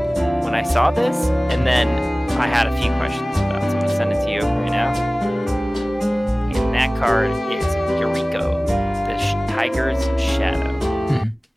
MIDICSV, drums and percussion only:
0, 0, Header, 1, 2, 480
1, 0, Start_track
1, 0, Tempo, 532104
1, 142, Time_signature, 4, 2, 24, 8
1, 10137, End_track
2, 0, Start_track
2, 0, Title_t, "Drums"
2, 137, Note_on_c, 9, 82, 57
2, 141, Note_on_c, 9, 42, 41
2, 145, Note_on_c, 9, 36, 58
2, 228, Note_off_c, 9, 82, 0
2, 231, Note_off_c, 9, 42, 0
2, 235, Note_off_c, 9, 36, 0
2, 378, Note_on_c, 9, 82, 27
2, 388, Note_on_c, 9, 42, 26
2, 468, Note_off_c, 9, 82, 0
2, 478, Note_off_c, 9, 42, 0
2, 616, Note_on_c, 9, 82, 68
2, 623, Note_on_c, 9, 37, 52
2, 623, Note_on_c, 9, 42, 37
2, 707, Note_off_c, 9, 82, 0
2, 713, Note_off_c, 9, 37, 0
2, 713, Note_off_c, 9, 42, 0
2, 856, Note_on_c, 9, 82, 26
2, 866, Note_on_c, 9, 42, 26
2, 946, Note_off_c, 9, 82, 0
2, 956, Note_off_c, 9, 42, 0
2, 1101, Note_on_c, 9, 82, 62
2, 1106, Note_on_c, 9, 36, 56
2, 1109, Note_on_c, 9, 42, 42
2, 1191, Note_off_c, 9, 82, 0
2, 1196, Note_off_c, 9, 36, 0
2, 1199, Note_off_c, 9, 42, 0
2, 1346, Note_on_c, 9, 37, 58
2, 1346, Note_on_c, 9, 42, 26
2, 1346, Note_on_c, 9, 82, 26
2, 1436, Note_off_c, 9, 37, 0
2, 1436, Note_off_c, 9, 42, 0
2, 1437, Note_off_c, 9, 82, 0
2, 1582, Note_on_c, 9, 82, 65
2, 1589, Note_on_c, 9, 42, 43
2, 1672, Note_off_c, 9, 82, 0
2, 1679, Note_off_c, 9, 42, 0
2, 1826, Note_on_c, 9, 36, 49
2, 1827, Note_on_c, 9, 42, 27
2, 1828, Note_on_c, 9, 82, 25
2, 1916, Note_off_c, 9, 36, 0
2, 1917, Note_off_c, 9, 42, 0
2, 1918, Note_off_c, 9, 82, 0
2, 2061, Note_on_c, 9, 82, 66
2, 2066, Note_on_c, 9, 36, 59
2, 2071, Note_on_c, 9, 37, 56
2, 2071, Note_on_c, 9, 42, 44
2, 2152, Note_off_c, 9, 82, 0
2, 2157, Note_off_c, 9, 36, 0
2, 2161, Note_off_c, 9, 37, 0
2, 2161, Note_off_c, 9, 42, 0
2, 2299, Note_on_c, 9, 82, 27
2, 2308, Note_on_c, 9, 42, 25
2, 2390, Note_off_c, 9, 82, 0
2, 2398, Note_off_c, 9, 42, 0
2, 2534, Note_on_c, 9, 82, 61
2, 2548, Note_on_c, 9, 42, 41
2, 2625, Note_off_c, 9, 82, 0
2, 2638, Note_off_c, 9, 42, 0
2, 2781, Note_on_c, 9, 82, 26
2, 2787, Note_on_c, 9, 42, 27
2, 2871, Note_off_c, 9, 82, 0
2, 2877, Note_off_c, 9, 42, 0
2, 3011, Note_on_c, 9, 82, 62
2, 3024, Note_on_c, 9, 36, 53
2, 3025, Note_on_c, 9, 37, 57
2, 3025, Note_on_c, 9, 42, 39
2, 3101, Note_off_c, 9, 82, 0
2, 3114, Note_off_c, 9, 36, 0
2, 3115, Note_off_c, 9, 37, 0
2, 3115, Note_off_c, 9, 42, 0
2, 3255, Note_on_c, 9, 82, 27
2, 3265, Note_on_c, 9, 42, 26
2, 3345, Note_off_c, 9, 82, 0
2, 3355, Note_off_c, 9, 42, 0
2, 3494, Note_on_c, 9, 82, 66
2, 3501, Note_on_c, 9, 37, 55
2, 3501, Note_on_c, 9, 42, 38
2, 3585, Note_off_c, 9, 82, 0
2, 3592, Note_off_c, 9, 37, 0
2, 3592, Note_off_c, 9, 42, 0
2, 3732, Note_on_c, 9, 82, 25
2, 3744, Note_on_c, 9, 36, 51
2, 3745, Note_on_c, 9, 42, 24
2, 3823, Note_off_c, 9, 82, 0
2, 3834, Note_off_c, 9, 36, 0
2, 3835, Note_off_c, 9, 42, 0
2, 3974, Note_on_c, 9, 82, 61
2, 3984, Note_on_c, 9, 36, 59
2, 3987, Note_on_c, 9, 42, 39
2, 4065, Note_off_c, 9, 82, 0
2, 4075, Note_off_c, 9, 36, 0
2, 4077, Note_off_c, 9, 42, 0
2, 4220, Note_on_c, 9, 82, 28
2, 4225, Note_on_c, 9, 42, 23
2, 4310, Note_off_c, 9, 82, 0
2, 4315, Note_off_c, 9, 42, 0
2, 4456, Note_on_c, 9, 82, 66
2, 4461, Note_on_c, 9, 37, 54
2, 4461, Note_on_c, 9, 42, 36
2, 4546, Note_off_c, 9, 82, 0
2, 4551, Note_off_c, 9, 37, 0
2, 4551, Note_off_c, 9, 42, 0
2, 4699, Note_on_c, 9, 82, 26
2, 4704, Note_on_c, 9, 42, 26
2, 4789, Note_off_c, 9, 82, 0
2, 4794, Note_off_c, 9, 42, 0
2, 4940, Note_on_c, 9, 82, 67
2, 4942, Note_on_c, 9, 36, 55
2, 4945, Note_on_c, 9, 42, 39
2, 5030, Note_off_c, 9, 82, 0
2, 5033, Note_off_c, 9, 36, 0
2, 5035, Note_off_c, 9, 42, 0
2, 5184, Note_on_c, 9, 37, 58
2, 5184, Note_on_c, 9, 42, 27
2, 5185, Note_on_c, 9, 82, 26
2, 5274, Note_off_c, 9, 37, 0
2, 5274, Note_off_c, 9, 42, 0
2, 5275, Note_off_c, 9, 82, 0
2, 5424, Note_on_c, 9, 82, 66
2, 5427, Note_on_c, 9, 42, 41
2, 5514, Note_off_c, 9, 82, 0
2, 5517, Note_off_c, 9, 42, 0
2, 5659, Note_on_c, 9, 82, 25
2, 5665, Note_on_c, 9, 42, 27
2, 5749, Note_off_c, 9, 82, 0
2, 5756, Note_off_c, 9, 42, 0
2, 5894, Note_on_c, 9, 82, 62
2, 5904, Note_on_c, 9, 36, 54
2, 5905, Note_on_c, 9, 37, 57
2, 5905, Note_on_c, 9, 42, 41
2, 5985, Note_off_c, 9, 82, 0
2, 5994, Note_off_c, 9, 36, 0
2, 5995, Note_off_c, 9, 37, 0
2, 5995, Note_off_c, 9, 42, 0
2, 6139, Note_on_c, 9, 82, 28
2, 6150, Note_on_c, 9, 42, 26
2, 6230, Note_off_c, 9, 82, 0
2, 6240, Note_off_c, 9, 42, 0
2, 6376, Note_on_c, 9, 82, 59
2, 6387, Note_on_c, 9, 42, 44
2, 6466, Note_off_c, 9, 82, 0
2, 6477, Note_off_c, 9, 42, 0
2, 6620, Note_on_c, 9, 82, 25
2, 6630, Note_on_c, 9, 42, 27
2, 6711, Note_off_c, 9, 82, 0
2, 6721, Note_off_c, 9, 42, 0
2, 6863, Note_on_c, 9, 82, 66
2, 6864, Note_on_c, 9, 37, 57
2, 6864, Note_on_c, 9, 42, 41
2, 6865, Note_on_c, 9, 36, 55
2, 6953, Note_off_c, 9, 82, 0
2, 6954, Note_off_c, 9, 37, 0
2, 6954, Note_off_c, 9, 42, 0
2, 6956, Note_off_c, 9, 36, 0
2, 7098, Note_on_c, 9, 82, 25
2, 7109, Note_on_c, 9, 42, 28
2, 7188, Note_off_c, 9, 82, 0
2, 7199, Note_off_c, 9, 42, 0
2, 7343, Note_on_c, 9, 82, 64
2, 7344, Note_on_c, 9, 37, 55
2, 7344, Note_on_c, 9, 42, 43
2, 7433, Note_off_c, 9, 82, 0
2, 7434, Note_off_c, 9, 37, 0
2, 7434, Note_off_c, 9, 42, 0
2, 7579, Note_on_c, 9, 82, 25
2, 7587, Note_on_c, 9, 42, 26
2, 7588, Note_on_c, 9, 36, 48
2, 7669, Note_off_c, 9, 82, 0
2, 7677, Note_off_c, 9, 42, 0
2, 7678, Note_off_c, 9, 36, 0
2, 7822, Note_on_c, 9, 82, 59
2, 7826, Note_on_c, 9, 42, 41
2, 7829, Note_on_c, 9, 36, 56
2, 7912, Note_off_c, 9, 82, 0
2, 7916, Note_off_c, 9, 42, 0
2, 7919, Note_off_c, 9, 36, 0
2, 8064, Note_on_c, 9, 42, 25
2, 8068, Note_on_c, 9, 82, 27
2, 8154, Note_off_c, 9, 42, 0
2, 8158, Note_off_c, 9, 82, 0
2, 8306, Note_on_c, 9, 82, 62
2, 8307, Note_on_c, 9, 37, 55
2, 8307, Note_on_c, 9, 42, 37
2, 8396, Note_off_c, 9, 82, 0
2, 8397, Note_off_c, 9, 37, 0
2, 8397, Note_off_c, 9, 42, 0
2, 8544, Note_on_c, 9, 42, 25
2, 8545, Note_on_c, 9, 82, 25
2, 8634, Note_off_c, 9, 42, 0
2, 8635, Note_off_c, 9, 82, 0
2, 8778, Note_on_c, 9, 82, 59
2, 8786, Note_on_c, 9, 42, 41
2, 8790, Note_on_c, 9, 36, 55
2, 8868, Note_off_c, 9, 82, 0
2, 8876, Note_off_c, 9, 42, 0
2, 8880, Note_off_c, 9, 36, 0
2, 9027, Note_on_c, 9, 37, 56
2, 9027, Note_on_c, 9, 42, 27
2, 9030, Note_on_c, 9, 82, 26
2, 9117, Note_off_c, 9, 37, 0
2, 9117, Note_off_c, 9, 42, 0
2, 9121, Note_off_c, 9, 82, 0
2, 9267, Note_on_c, 9, 42, 44
2, 9271, Note_on_c, 9, 82, 64
2, 9357, Note_off_c, 9, 42, 0
2, 9361, Note_off_c, 9, 82, 0
2, 9510, Note_on_c, 9, 82, 26
2, 9511, Note_on_c, 9, 36, 54
2, 9512, Note_on_c, 9, 42, 25
2, 9600, Note_off_c, 9, 82, 0
2, 9602, Note_off_c, 9, 36, 0
2, 9602, Note_off_c, 9, 42, 0
2, 9749, Note_on_c, 9, 37, 61
2, 9749, Note_on_c, 9, 42, 42
2, 9752, Note_on_c, 9, 36, 57
2, 9752, Note_on_c, 9, 82, 61
2, 9840, Note_off_c, 9, 37, 0
2, 9840, Note_off_c, 9, 42, 0
2, 9842, Note_off_c, 9, 36, 0
2, 9842, Note_off_c, 9, 82, 0
2, 9989, Note_on_c, 9, 42, 27
2, 9991, Note_on_c, 9, 82, 28
2, 10079, Note_off_c, 9, 42, 0
2, 10081, Note_off_c, 9, 82, 0
2, 10137, End_track
0, 0, End_of_file